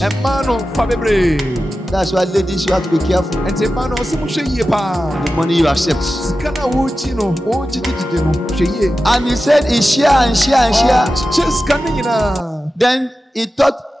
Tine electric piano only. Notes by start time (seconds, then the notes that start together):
Already playing: G#3 D#4 F#4 C5
0.41 G#3 D#4 F#4 F5
0.71 D#3 C#4 F4
0.77 F#4 G#4
2.66 D#3 C#4 F4 F#4 G#4
3.29 D#3 C#4 F4
3.34 F#4 G#4
5.07 D#3 C#4 F4
5.12 F#4 G#4
5.86 F#3 C#4
5.91 F4 A#4
7.83 F#3 C#4 F4 A#4
8.45 G#3 D#4
8.50 F#4 C5
10.73 G#3 D#4 F#4 F5
11.03 D#3 C#4 F4
11.09 F#4 G#4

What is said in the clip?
ɛmaa no fa bebree That's why, ladies, you have to be careful. nti ɛmaa no ɔsɛ mo hwɛ yie paa The money you accept. sika no a wɔregyi no wɔregyegyegyegye no hwɛ yie And he said, he share and share and share. sika no nyinaa Then he thought